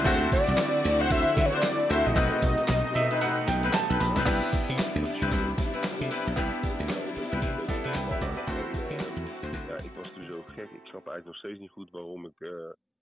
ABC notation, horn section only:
X:1
M:4/4
L:1/16
Q:"Swing 16ths" 1/4=114
K:Clyd
V:1 name="Horn section"
[DEFc]2 z4 z [DEFc] [DEFc] z2 [DEFc] z2 [DEFc] z | [C^DAB]2 z4 z [CDAB] [CDAB] z2 [CDAB] z [CDAB] z [CDAB] | [CDEB]2 z4 z [CDEB] [CDEB] z2 [CDEB] z2 [CDEB] z | [CDEB]2 z4 z [CDEB] [CDEB] z2 [CDEB] z [CDEB] z [CDEB] |
[DEFc]2 z4 z [DEFc] [DEFc] z2 [DEFc] z2 [DEFc] z | z16 |]